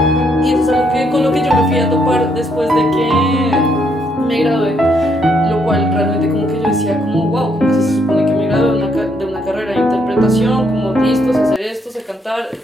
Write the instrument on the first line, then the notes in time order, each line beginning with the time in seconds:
grand piano
Already playing: D#2 G#5
0.16 B3
0.35 D#3
0.54 F#4
0.72 F#5
0.92 B3
1.11 D#3
1.31 F#4
1.51 F#2 A5
1.71 D#4
1.91 D#3
2.11 F#4
2.51 D#4
2.70 D#3 B5
2.92 F#4
3.11 F#2 C6
3.32 C4
3.53 D#3 G#5
3.75 G#4
4.17 C4
4.38 D#3
4.58 G#4
4.79 E2 E5
5.02 C#4
5.23 E3 F#5
5.47 G#4
5.70 F#2
5.94 D#4
6.18 D#3
6.42 A4
6.65 G#2 G#5
6.90 C#4
7.14 E3
7.38 G#4
7.61 G#2 C4
7.87 C4
8.09 D#3 D#4
8.33 G#4
8.50 C#2 C#4
8.95 E4
9.36 G#5
9.76 B3 E4
10.17 C2 A3
10.58 D#4
10.95 C4 G#5
11.35 D#4